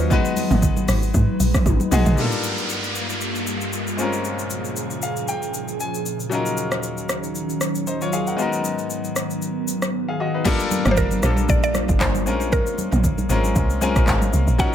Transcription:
Already playing: grand piano F#3 C#4 D#4 F4 A#4 C5, ambient pad F#3, synth pluck B4
0.10 grand piano G#3 B3 D#4 F#4 B4, ambient pad G#3 D#4 B4, kick, low conga, shaker
0.25 shaker
0.37 open hi-hat, high conga, shaker
0.51 log drum bass G#1, mid tom, high conga, shaker
0.62 kick, shaker
0.77 high conga, shaker
0.88 log drum bass G#1, cross-stick, open hi-hat, high conga, shaker
1.02 high conga, shaker
1.14 log drum bass G#2, kick, shaker
1.40 log drum bass A#1, open hi-hat, high conga, shaker
1.54 kick, cross-stick, mid tom, shaker
1.66 log drum bass G#1, kick, high tom, low conga, shaker
1.80 high conga, shaker
1.91 log drum bass B1, grand piano G#3 B3 D#4 F#4 G#4, mid tom, open hi-hat, shaker
2.06 log drum bass A#1, floor tom, shaker
2.16 ambient pad G2 G3 A#3 F4, grand piano G3 A3 D4 F4, downlifter, shaker
2.21 grand piano A#3 A4
2.32 shaker
2.44 shaker
2.58 shaker
2.69 shaker
2.84 shaker
2.95 shaker
3.09 shaker
3.21 shaker
3.35 shaker
3.47 shaker
3.61 shaker
3.73 shaker
3.87 shaker
3.97 ambient pad A#2 C#3 F3 G#4, grand piano G#3 C4 C#4 F4, shaker
4.02 grand piano A#4
4.13 shaker
4.25 shaker
4.39 shaker
4.50 shaker
4.65 shaker
4.76 shaker
4.90 shaker
5.02 grand piano F5, shaker
5.16 shaker
5.28 grand piano G5, shaker
5.42 shaker
5.54 shaker
5.68 shaker
5.80 grand piano G#5, shaker
5.94 shaker
6.06 shaker
6.20 shaker
6.30 ambient pad D#2 D#3 F#3 C#4, grand piano F#3 C#4 D#4 F4, shaker
6.35 grand piano A#4
6.46 shaker
6.57 shaker
6.72 cross-stick, shaker
6.83 shaker
6.97 shaker
7.09 cross-stick, shaker
7.24 shaker
7.35 shaker
7.50 shaker
7.61 cross-stick, shaker
7.75 shaker
7.87 grand piano D#4 C5, shaker
8.01 grand piano F4 C#5, shaker
8.13 grand piano G#4 F5, shaker
8.27 grand piano A#4 F#5, shaker
8.36 ambient pad G#2 D#3 B3, grand piano G#3 B3 D#4 F#4, shaker
8.41 grand piano A#4
8.53 shaker
8.64 shaker
8.79 shaker
8.90 shaker
9.04 shaker
9.16 cross-stick, shaker
9.30 shaker
9.42 shaker
9.68 shaker
9.82 cross-stick, shaker
10.08 grand piano G#4 F5
10.20 grand piano F#4 D#5
10.34 grand piano D#4 B4
10.44 grand piano G3 A#3 D4 F4 A4, ambient pad G3 A#3 D4 F4, kick, crash, low conga, shaker
10.60 shaker
10.71 high conga, shaker
10.85 log drum bass G1, grand piano G3 A#3 D4 F4 A#4, cross-stick, mid tom, high conga, shaker
10.91 synth pluck C5
10.97 synth pluck A#4, kick, shaker
11.11 high conga, shaker
11.22 log drum bass A#1, grand piano G3 A#3 D4 F4 A4, cross-stick, high conga, shaker
11.37 high conga, shaker
11.49 log drum bass A#1, synth pluck D5, kick, shaker
11.63 synth pluck D5, shaker
11.75 cross-stick, high conga, shaker
11.89 log drum bass G1, kick, shaker
12.00 log drum bass G1, synth pluck C5, kick, clap, low conga, shaker
12.15 high conga, shaker
12.26 log drum bass A#1, grand piano G#3 C4 C#4 F4 A#4, ambient pad G#3 A#3, shaker
12.41 shaker
12.52 synth pluck A#4, kick, low conga, shaker
12.67 shaker
12.78 high conga, shaker
12.92 log drum bass A#1, mid tom, high conga, shaker
13.04 kick, shaker
13.18 high conga, shaker
13.29 log drum bass G#1, grand piano G#3 C4 C#4 F4 A#4, high conga, shaker
13.44 high conga, shaker
13.56 log drum bass C2, kick, shaker
13.70 shaker
13.81 grand piano G#3 C4 C#4 F4 A#4 G#5, high conga, shaker
13.96 log drum bass A#1, kick, cross-stick, shaker
14.07 log drum bass G#1, grand piano F5, kick, clap, low conga, shaker
14.21 high conga, shaker
14.33 log drum bass C2, shaker
14.47 log drum bass A#1, shaker
14.58 ambient pad D#3 D#4, grand piano F3 F#3 C#4 D#4 A#4, synth pluck F#5, kick, low conga, shaker

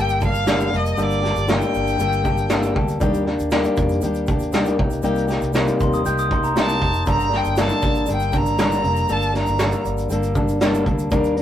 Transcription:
Already playing: fingered electric bass G1, steel-string acoustic guitar D3 G3 A#3
0.00 steel-string acoustic guitar G4 A4, violin G5
0.09 shaker
0.21 steel-string acoustic guitar G3 A#3 G4 A4, violin F5, kick, shaker
0.34 shaker
0.46 steel-string acoustic guitar G2 D3 G3 A#3 G4 A4, snare, shaker
0.60 shaker
0.71 fingered electric bass F1, steel-string acoustic guitar G3 A#3 G4 A4, shaker
0.76 violin D#5
0.86 shaker
0.97 fingered electric bass G1, steel-string acoustic guitar G2 D3 G3 A#3 G4 A4, shaker
1.02 violin D5
1.11 shaker
1.12 shaker
1.22 steel-string acoustic guitar G3 A#3 G4 A4, snare, shaker
1.36 fingered electric bass G1, shaker
1.47 steel-string acoustic guitar G2 D3 G3 A#3 G4 A4, snare, shaker
1.52 violin G5
1.61 shaker
1.74 fingered electric bass G1, shaker
1.87 shaker
1.99 fingered electric bass G1, steel-string acoustic guitar G3 A#3 G4 A4, shaker
2.12 shaker
2.24 steel-string acoustic guitar G3 A#3 G4 A4, kick, shaker
2.37 shaker
2.50 steel-string acoustic guitar G2 D3 G3 A#3 G4 A4, snare, shaker
2.63 shaker
2.75 fingered electric bass D2, steel-string acoustic guitar G3 A#3 G4 A4, kick
2.88 shaker
3.00 fingered electric bass D#2, steel-string acoustic guitar D#3 G3 A#3 D4 G4, kick, shaker
3.14 shaker
3.26 steel-string acoustic guitar A#3 D4 G4, snare
3.39 fingered electric bass D#2, shaker
3.51 steel-string acoustic guitar D#3 G3 A#3 D4 G4, snare, shaker
3.64 shaker
3.77 fingered electric bass F2, kick, shaker
3.78 shaker
3.89 shaker
3.91 shaker
4.01 fingered electric bass D#2, steel-string acoustic guitar G3 A#3, shaker
4.04 steel-string acoustic guitar D4 G4, shaker
4.14 shaker
4.16 shaker
4.27 steel-string acoustic guitar G4, kick, shaker
4.29 steel-string acoustic guitar A#3 D4, shaker
4.39 shaker
4.42 shaker
4.52 steel-string acoustic guitar D#3 G3 A#3 D4 G4, snare, shaker
4.65 shaker
4.68 shaker
4.79 fingered electric bass C2, steel-string acoustic guitar A#3 D#4 G4, kick
4.90 shaker
4.93 shaker
5.02 fingered electric bass C2, steel-string acoustic guitar C3 G3 A#3 D#4 G4, shaker
5.05 shaker
5.15 shaker
5.18 shaker
5.28 steel-string acoustic guitar A#3 D#4 G4, snare, shaker
5.31 shaker
5.41 fingered electric bass C2, shaker
5.43 shaker
5.53 steel-string acoustic guitar C3 G3 A#3 D#4 G4, snare, shaker
5.55 shaker
5.67 shaker
5.80 fingered electric bass D#2, glockenspiel C6, kick, shaker
5.82 shaker
5.93 glockenspiel D#6, shaker
6.04 fingered electric bass C2, steel-string acoustic guitar G3 A#3 D#4 G4, glockenspiel G6, shaker
6.18 glockenspiel D#6, shaker
6.30 steel-string acoustic guitar A#3 D#4 G4, glockenspiel C6, kick, shaker
6.44 glockenspiel A#5, shaker
6.55 steel-string acoustic guitar C3 G3 A#3 D#4 G4, snare, shaker
6.60 violin A5
6.69 shaker
6.80 fingered electric bass F1, steel-string acoustic guitar A#3 D#4 G4, kick
6.94 shaker
6.95 shaker
7.06 fingered electric bass G1, steel-string acoustic guitar G2 D3 G3 A#3 D4 A4, kick, shaker
7.08 violin A#5, shaker
7.19 shaker
7.21 shaker
7.31 steel-string acoustic guitar G3 A#3 D4 A4, snare
7.36 violin G5
7.44 fingered electric bass G1, shaker
7.56 steel-string acoustic guitar G2 D3 G3 A#3 D4 A4, snare, shaker
7.61 violin A5
7.69 shaker
7.82 fingered electric bass A1, kick, shaker
7.84 shaker
7.95 shaker
7.97 shaker
8.06 fingered electric bass G1, steel-string acoustic guitar G3 A#3 D4 A4, shaker
8.09 violin G5, shaker
8.20 shaker
8.22 shaker
8.32 steel-string acoustic guitar G3 A#3 D4 A4, violin A#5, kick, shaker
8.46 shaker
8.58 steel-string acoustic guitar G2 D3 G3 A#3 D4 A4, snare, shaker
8.72 shaker
8.84 fingered electric bass F1, steel-string acoustic guitar G3 A#3 D4 A4, shaker
8.96 shaker
9.08 fingered electric bass G1, steel-string acoustic guitar G2 D3 G3 A#3 D4 A4, violin A5, shaker
9.22 shaker
9.34 steel-string acoustic guitar G3 A#3 D4 A4, violin A#5, snare, shaker
9.46 fingered electric bass G1, shaker
9.59 steel-string acoustic guitar G2 D3 G3 A#3 D4 A4, snare, shaker
9.72 shaker
9.84 fingered electric bass G1, shaker
9.98 shaker
10.10 fingered electric bass G1, steel-string acoustic guitar G3, shaker
10.12 steel-string acoustic guitar A#3 D4 A4, shaker
10.23 shaker
10.35 steel-string acoustic guitar G3 A#3 D4 A4, kick, shaker
10.48 shaker
10.61 steel-string acoustic guitar G2 D3 G3 A#3 D4 A4, snare, shaker
10.74 shaker
10.86 fingered electric bass D2, steel-string acoustic guitar G3 A#3 D4 A4, kick, shaker
10.98 shaker
11.11 fingered electric bass D#2, steel-string acoustic guitar D#3 G3 A#3 D4, kick, shaker
11.12 steel-string acoustic guitar A#4, shaker
11.24 shaker
11.37 steel-string acoustic guitar D4 A#4, shaker

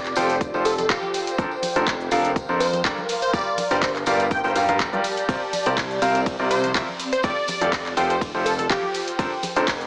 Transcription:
Already playing: analog synth bass F1, ambient pad F4 C5, digital synth lead D5
0.05 ambient pad G5, clap, tambourine, shaker
0.16 analog synth bass F1, grand piano F3 F4 G4 A4 G5, digital synth lead C5, open hi-hat, tambourine, shaker
0.29 digital synth lead C5, closed hi-hat, tambourine, shaker
0.41 kick, closed hi-hat, tambourine, shaker
0.54 analog synth bass F1, grand piano F3 F4 G4 A4 C5, tambourine
0.65 digital synth lead A4, open hi-hat, tambourine, shaker
0.78 digital synth lead A4, closed hi-hat, tambourine, high conga, shaker
0.89 analog synth bass F1, grand piano F3 F4 G4 A4 F5, digital synth lead G4, kick, clap, closed hi-hat, tambourine, shaker
1.02 tambourine, high conga
1.14 ambient pad A#4, open hi-hat, tambourine, shaker
1.27 closed hi-hat, tambourine, shaker
1.38 analog synth bass F1, grand piano F3 D4 A4 A#4 C5, kick, closed hi-hat, tambourine, shaker
1.51 ambient pad F5, tambourine
1.62 open hi-hat, tambourine, high conga, shaker
1.76 analog synth bass F1, grand piano F3 D4 A4 A#4 C5, closed hi-hat, tambourine, shaker
1.87 kick, clap, closed hi-hat, tambourine, shaker
1.93 ambient pad C6
2.00 tambourine, shaker
2.11 analog synth bass F1, grand piano F3 D4 A4 A#4 F5, open hi-hat, tambourine, shaker
2.25 closed hi-hat, tambourine, shaker
2.36 kick, closed hi-hat, tambourine, shaker
2.49 analog synth bass F2, grand piano F3 D4 A4 A#4 C5, tambourine
2.60 digital synth lead C5, open hi-hat, tambourine, shaker
2.73 closed hi-hat, tambourine, high conga, shaker
2.85 analog synth bass F1, grand piano G3 D4 A4 A#4 D5, kick, clap, closed hi-hat, tambourine, shaker
2.98 tambourine, high conga
3.09 ambient pad G4, open hi-hat, tambourine, shaker
3.22 digital synth lead C5, closed hi-hat, tambourine, shaker
3.33 analog synth bass G1, grand piano G3 F4 G4 A#4 D5, digital synth lead D5, kick, closed hi-hat, tambourine, shaker
3.47 tambourine
3.58 open hi-hat, tambourine, high conga, shaker
3.71 analog synth bass G1, grand piano G3 F4 G4 A#4 D5, digital synth lead C5, closed hi-hat, tambourine, shaker
3.76 ambient pad D5
3.82 digital synth lead C5, kick, clap, open hi-hat, tambourine, shaker
3.95 clap, tambourine, shaker
4.06 analog synth bass G1, grand piano G3 F4 G4 A#4 F5, digital synth lead D5, ambient pad A5, open hi-hat, tambourine, shaker
4.20 closed hi-hat, tambourine, shaker
4.31 digital synth lead G5, kick, closed hi-hat, tambourine, shaker
4.44 analog synth bass G1, grand piano G3 F4 G4 A#4 C5, digital synth lead G5, tambourine
4.55 analog synth bass G1, grand piano G3 F4 G4 A#4 F5, open hi-hat, tambourine, shaker
4.68 analog synth bass G1, grand piano G3 F4 G4 A#4 F5, closed hi-hat, tambourine, high conga, shaker
4.80 kick, clap, closed hi-hat, tambourine, shaker
4.93 analog synth bass G2, grand piano G3 F4 G4 A#4 D5, tambourine, high conga, shaker
5.04 open hi-hat, tambourine, shaker
5.17 closed hi-hat, tambourine, shaker
5.29 analog synth bass C2, ambient pad C4, grand piano C4 F4 A#4 C5 D5, kick, closed hi-hat, ride, tambourine, shaker
5.42 tambourine
5.53 open hi-hat, tambourine, high conga, shaker
5.66 analog synth bass C2, grand piano C4 F4 A#4 C5 D5, closed hi-hat, tambourine, shaker
5.78 kick, clap, closed hi-hat, ride, tambourine, shaker
5.91 tambourine, shaker
6.02 analog synth bass C2, grand piano C4 F4 A#4 C5 F5, open hi-hat, tambourine, shaker
6.15 closed hi-hat, tambourine, shaker
6.26 kick, closed hi-hat, ride, tambourine, shaker
6.39 analog synth bass C2, grand piano C4 F4 A#4 C5 D5, tambourine
6.51 digital synth lead C5, open hi-hat, tambourine, shaker
6.64 closed hi-hat, tambourine, high conga, shaker
6.75 analog synth bass C2, grand piano F3 F4 A#4 C5 E5, kick, clap, closed hi-hat, ride, tambourine, shaker
6.88 tambourine, high conga
7.00 ambient pad F4, open hi-hat, tambourine, shaker
7.12 digital synth lead C5, closed hi-hat, tambourine, shaker
7.23 analog synth bass F1, grand piano F3 F4 G4 A4 D5, digital synth lead D5, kick, closed hi-hat, ride, tambourine, shaker
7.36 tambourine
7.48 open hi-hat, tambourine, high conga, shaker
7.56 ambient pad C5
7.61 analog synth bass F1, grand piano F3 F4 G4 A4 D5, ambient pad G5, closed hi-hat, tambourine, shaker
7.73 kick, clap, open hi-hat, ride, tambourine, shaker
7.85 clap, tambourine, shaker
7.97 analog synth bass F1, grand piano F3 F4 G4 A4 G5, digital synth lead C5, open hi-hat, tambourine, shaker
8.10 digital synth lead C5, closed hi-hat, tambourine, shaker
8.21 kick, closed hi-hat, ride, tambourine, shaker
8.34 analog synth bass F1, grand piano F3 F4 G4 A4 C5, tambourine
8.46 digital synth lead A4, open hi-hat, tambourine, shaker
8.58 digital synth lead A4, closed hi-hat, tambourine, high conga, shaker
8.70 analog synth bass F1, grand piano F3 F4 G4 A4 F5, digital synth lead G4, kick, clap, closed hi-hat, ride, tambourine, shaker
8.82 tambourine, high conga
8.94 ambient pad A#4, open hi-hat, tambourine, shaker
9.07 closed hi-hat, tambourine, shaker
9.19 analog synth bass F1, grand piano F3 D4 A4 A#4 C5, kick, closed hi-hat, ride, tambourine, shaker
9.32 ambient pad F5, tambourine
9.43 open hi-hat, tambourine, high conga, shaker
9.56 analog synth bass F1, grand piano F3 D4 A4 A#4 C5, closed hi-hat, tambourine, shaker
9.68 kick, clap, closed hi-hat, ride, tambourine, shaker
9.81 tambourine, shaker

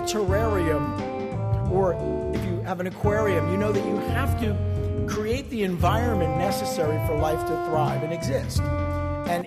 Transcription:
Already playing: tenor saxophone F4
0.15 snare, ride
0.28 upright bass F1, tenor saxophone D4, kick, ride
0.51 snare
0.63 ride
0.84 upright bass G1, ride
0.96 vibraphone A3 C4 E4 G4, tenor saxophone C4, snare, hi-hat pedal, ride
1.20 snare
1.32 upright bass A1, tenor saxophone G3, ride
1.52 kick, ride
1.65 upright bass D2, tenor saxophone A3, kick, ride
1.99 vibraphone A3 C4 D#4 F#4, ride
2.21 upright bass D2, ride
2.33 upright bass A1, snare, hi-hat pedal, ride
2.68 ride
2.91 snare
3.03 upright bass G1, tenor saxophone D4, kick, ride
3.26 snare
3.38 ride
3.60 upright bass A1, ride
3.72 vibraphone A#3 D4 F4 A4, tenor saxophone C4, snare, hi-hat pedal, ride
3.95 snare
4.07 upright bass F1, tenor saxophone A#3, ride
4.28 kick, ride
4.42 upright bass F#1, tenor saxophone G#3, ride
4.75 vibraphone A#3 C#4 E4 G#4, kick, ride
4.98 upright bass G#1, kick, ride
5.09 snare, hi-hat pedal, ride
5.32 kick
5.45 ride
5.68 snare
5.80 upright bass F1, tenor saxophone C4, kick, ride
6.03 snare
6.15 ride
6.36 upright bass G1, ride
6.48 snare, hi-hat pedal, ride
6.71 snare
6.83 upright bass A1, tenor saxophone E4, ride
7.04 kick, ride
7.18 tenor saxophone F4, kick, ride
7.52 ride
7.73 upright bass C2, ride
7.85 tenor saxophone E4, snare, hi-hat pedal, ride
8.20 upright bass E1, ride
8.43 snare
8.56 upright bass F1, tenor saxophone D4, kick, ride
8.78 snare
8.91 ride
9.24 tenor saxophone C4, snare, hi-hat pedal, ride

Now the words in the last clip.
terrarium, or if you have an aquarium, you know that you have to create the environment necessary for life to thrive and exist. And